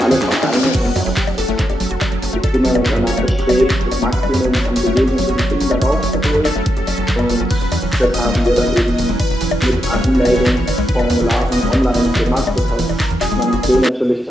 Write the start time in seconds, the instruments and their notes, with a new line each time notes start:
Already playing: synth texture F#3 C#4, ambient pad E4 B4 F#5 F#6, supersaw synth G#4, reverse cymbal
0.01 synth arpeggio sound F#4, snare, closed hi-hat
0.11 synth arpeggio sound D#3, open hi-hat, high bongo
0.22 synth arpeggio sound F#3, snare, closed hi-hat
0.32 synth arpeggio sound E4, snare, clap, closed hi-hat
0.43 synth arpeggio sound D#3, snare, closed hi-hat, high bongo
0.53 synth arpeggio sound G#3, snare, open hi-hat
0.64 synth arpeggio sound E3, snare, closed hi-hat
0.74 synth texture F#3 C#4, synth arpeggio sound F#3, supersaw synth F#4, ambient pad F#4, kick, closed hi-hat, crash
0.85 analog synth bass F#1, synth arpeggio sound G3, closed hi-hat
0.96 analog synth bass F#2, synth arpeggio sound F#3, open hi-hat, high bongo
1.06 analog synth bass F#1, synth arpeggio sound F#3, closed hi-hat
1.17 synth arpeggio sound F#3, supersaw synth G4, kick, clap, closed hi-hat
1.26 analog synth bass F#1, synth arpeggio sound F#3, ambient pad C#5, closed hi-hat, high bongo
1.38 analog synth bass F#1, synth arpeggio sound G4, supersaw synth A4, open hi-hat
1.48 analog synth bass F#1, synth arpeggio sound A3, closed hi-hat
1.59 synth arpeggio sound G3, kick, clap, closed hi-hat
1.70 analog synth bass F#1, synth arpeggio sound G4, closed hi-hat, high bongo
1.80 analog synth bass G1, synth arpeggio sound F#3, open hi-hat
1.91 analog synth bass F#1, synth arpeggio sound F#4, closed hi-hat
2.01 synth arpeggio sound F#3, kick, clap, closed hi-hat, high bongo
2.12 analog synth bass F#1, synth arpeggio sound F#3, closed hi-hat
2.22 analog synth bass F#1, synth arpeggio sound F#3, open hi-hat
2.33 analog synth bass F#1, synth arpeggio sound A3
2.43 synth arpeggio sound F#3, supersaw synth A4, kick, closed hi-hat, high bongo
2.54 analog synth bass F#1, synth arpeggio sound G3, closed hi-hat
2.65 analog synth bass F#1, synth arpeggio sound F#3, open hi-hat
2.75 analog synth bass F#1, synth arpeggio sound F#3, closed hi-hat, high bongo
2.86 synth arpeggio sound F#3, supersaw synth B4, kick, clap, closed hi-hat
2.96 analog synth bass F#2, synth arpeggio sound F#3, closed hi-hat
3.07 analog synth bass F#1, synth arpeggio sound G4, supersaw synth C#5, open hi-hat
3.17 analog synth bass F#1, synth arpeggio sound A3, closed hi-hat, high bongo
3.28 synth arpeggio sound G3, kick, closed hi-hat
3.39 analog synth bass F#1, synth arpeggio sound G4, closed hi-hat
3.49 analog synth bass F#1, synth arpeggio sound F#3, open hi-hat, high bongo
3.60 analog synth bass F#1, synth arpeggio sound F#4, closed hi-hat
3.70 synth arpeggio sound F#3, kick, clap, closed hi-hat
3.81 analog synth bass E1, synth arpeggio sound F#3, closed hi-hat
3.91 analog synth bass G1, synth arpeggio sound F#3, open hi-hat, high bongo
4.02 analog synth bass E1, synth arpeggio sound A3, closed hi-hat
4.12 synth arpeggio sound F#3, supersaw synth B4, kick, closed hi-hat
4.23 analog synth bass F#1, synth arpeggio sound G3, closed hi-hat, high bongo
4.34 analog synth bass F#2, synth arpeggio sound F#3, open hi-hat
4.44 analog synth bass F#1, synth arpeggio sound F#3, closed hi-hat
4.55 synth arpeggio sound F#3, supersaw synth C#5, kick, clap, closed hi-hat
4.65 analog synth bass F#1, synth arpeggio sound F#3, closed hi-hat, high bongo
4.76 analog synth bass F#1, synth arpeggio sound G4, supersaw synth C#5, open hi-hat
4.86 analog synth bass F#1, synth arpeggio sound A3, closed hi-hat
4.97 synth arpeggio sound G3, kick, clap, closed hi-hat, high bongo
5.08 analog synth bass F#1, synth arpeggio sound G4, closed hi-hat
5.18 analog synth bass G1, synth arpeggio sound F#3, open hi-hat
5.29 analog synth bass F#1, synth arpeggio sound F#4, closed hi-hat
5.39 synth arpeggio sound F#3, kick, clap, closed hi-hat, high bongo
5.50 analog synth bass F#1, synth arpeggio sound F#3, closed hi-hat
5.60 analog synth bass F#1, synth arpeggio sound F#3, open hi-hat
5.71 analog synth bass F#1, synth arpeggio sound A3, closed hi-hat, high bongo
5.82 synth arpeggio sound F#3, supersaw synth C#5, kick, closed hi-hat
5.92 analog synth bass F#1, synth arpeggio sound G3, closed hi-hat
6.03 analog synth bass F#1, synth arpeggio sound F#3, open hi-hat
6.13 analog synth bass F#1, synth arpeggio sound F#3, closed hi-hat, high bongo
6.24 synth arpeggio sound F#3, supersaw synth B4, kick, clap, closed hi-hat
6.34 analog synth bass F#2, synth arpeggio sound F#3, closed hi-hat
6.45 analog synth bass F#1, synth arpeggio sound G4, supersaw synth A4, clap, open hi-hat, high bongo
6.55 analog synth bass F#1, synth arpeggio sound A3, closed hi-hat
6.66 synth arpeggio sound G3, kick, closed hi-hat
6.77 analog synth bass F#1, synth arpeggio sound G4, closed hi-hat
6.87 analog synth bass F#1, synth arpeggio sound F#3, open hi-hat, high bongo
6.98 analog synth bass F#1, synth arpeggio sound F#3, closed hi-hat
7.08 synth arpeggio sound F#3, kick, clap, closed hi-hat
7.19 analog synth bass F#2, synth arpeggio sound F#3, closed hi-hat, high bongo
7.29 analog synth bass F#1, synth arpeggio sound G3, open hi-hat
7.40 analog synth bass G1, synth arpeggio sound C#4, closed hi-hat
7.51 synth arpeggio sound E3, ambient pad E4, supersaw synth B4, kick, closed hi-hat, ride
7.60 analog synth bass E1, synth arpeggio sound F#3, ambient pad B4, closed hi-hat
7.72 analog synth bass E2, synth arpeggio sound E3, open hi-hat, ride, high bongo
7.82 analog synth bass E1, synth arpeggio sound E3, closed hi-hat
7.93 synth arpeggio sound E3, supersaw synth C#5, kick, clap, closed hi-hat, ride
8.03 analog synth bass E1, synth arpeggio sound E3, closed hi-hat, high bongo
8.14 analog synth bass E1, synth arpeggio sound F#4, supersaw synth D#5, open hi-hat, ride
8.24 analog synth bass E1, synth arpeggio sound G#3, ambient pad F#5, closed hi-hat
8.35 synth arpeggio sound F#3, ambient pad B5, kick, clap, closed hi-hat, ride
8.46 analog synth bass E1, synth arpeggio sound F#4, closed hi-hat, high bongo
8.56 analog synth bass F#1, synth arpeggio sound E3, open hi-hat, ride
8.67 analog synth bass E1, synth arpeggio sound E4, closed hi-hat
8.77 synth arpeggio sound E3, kick, clap, closed hi-hat, ride, high bongo
8.88 analog synth bass E1, synth arpeggio sound E3, closed hi-hat
8.98 analog synth bass E1, synth arpeggio sound D#3, open hi-hat, ride
9.09 analog synth bass E1, synth arpeggio sound G#3, closed hi-hat
9.20 synth arpeggio sound E3, supersaw synth B4, kick, closed hi-hat, ride, high bongo
9.30 analog synth bass E1, synth arpeggio sound F#3, closed hi-hat
9.41 analog synth bass E1, synth arpeggio sound E3, open hi-hat, ride
9.51 analog synth bass E1, synth arpeggio sound E3, closed hi-hat, high bongo
9.62 synth arpeggio sound E3, supersaw synth B4, kick, clap, closed hi-hat, ride
9.72 analog synth bass E2, synth arpeggio sound E3, closed hi-hat
9.83 analog synth bass E1, synth arpeggio sound F#4, supersaw synth C#5, open hi-hat, ride
9.94 analog synth bass E1, synth arpeggio sound G#3, closed hi-hat, high bongo
10.04 synth arpeggio sound F#3, kick, closed hi-hat, ride
10.15 analog synth bass E1, synth arpeggio sound F#4, closed hi-hat
10.25 analog synth bass E1, synth arpeggio sound E3, open hi-hat, ride, high bongo
10.36 analog synth bass E1, synth arpeggio sound E4, closed hi-hat
10.46 synth arpeggio sound E3, kick, clap, closed hi-hat, ride
10.57 analog synth bass B1, synth arpeggio sound E3, closed hi-hat
10.67 analog synth bass F#1, synth arpeggio sound D#3, open hi-hat, ride, high bongo
10.78 analog synth bass B1, synth arpeggio sound G#3, closed hi-hat
10.89 synth arpeggio sound E3, supersaw synth B4, kick, closed hi-hat, ride
10.99 analog synth bass E1, synth arpeggio sound F#3, closed hi-hat, high bongo
11.10 analog synth bass E2, synth arpeggio sound E3, open hi-hat, ride
11.20 analog synth bass E1, synth arpeggio sound E3, closed hi-hat
11.31 synth arpeggio sound E3, supersaw synth C#5, kick, clap, closed hi-hat, ride
11.41 analog synth bass E1, synth arpeggio sound E3, closed hi-hat, high bongo
11.52 analog synth bass E1, synth arpeggio sound F#4, supersaw synth D#5, open hi-hat, ride
11.63 analog synth bass E1, synth arpeggio sound G#3, closed hi-hat
11.73 synth arpeggio sound F#3, kick, clap, closed hi-hat, ride, high bongo
11.84 analog synth bass E1, synth arpeggio sound F#4, closed hi-hat
11.94 analog synth bass F#1, synth arpeggio sound E3, open hi-hat, ride
12.05 analog synth bass E1, synth arpeggio sound E4, closed hi-hat
12.15 synth arpeggio sound E3, kick, clap, closed hi-hat, ride, high bongo
12.26 analog synth bass E1, synth arpeggio sound E3, closed hi-hat
12.36 analog synth bass E1, synth arpeggio sound D#3, open hi-hat, ride
12.47 analog synth bass E1, synth arpeggio sound G#3, closed hi-hat, high bongo
12.58 synth arpeggio sound E3, supersaw synth B4, kick, closed hi-hat, ride
12.68 analog synth bass E1, synth arpeggio sound F#3, closed hi-hat
12.79 analog synth bass E1, synth arpeggio sound E3, open hi-hat, ride
12.89 analog synth bass E1, synth arpeggio sound E3, closed hi-hat, high bongo
13.00 synth arpeggio sound E3, supersaw synth A#4, kick, clap, closed hi-hat, ride
13.10 analog synth bass E2, synth arpeggio sound E3, closed hi-hat
13.21 analog synth bass E1, synth arpeggio sound F#4, supersaw synth G#4, clap, open hi-hat, ride, high bongo
13.32 analog synth bass E1, synth arpeggio sound G#3, closed hi-hat
13.42 synth arpeggio sound F#3, closed hi-hat, ride
13.53 analog synth bass F#1, synth arpeggio sound F#4, closed hi-hat
13.63 analog synth bass F#1, synth arpeggio sound D#3, open hi-hat, ride, high bongo
13.74 analog synth bass E1, synth arpeggio sound F#3, closed hi-hat
13.84 synth arpeggio sound E4, clap, closed hi-hat, ride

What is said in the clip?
alle Vereine und auch äh, immer danach bestrebt, das Maximum an Bewegung für die Kinder rauszuholen. Und das haben wir dann eben mit Anmeldungsformularen online gemacht. Das heißt, man will natürlich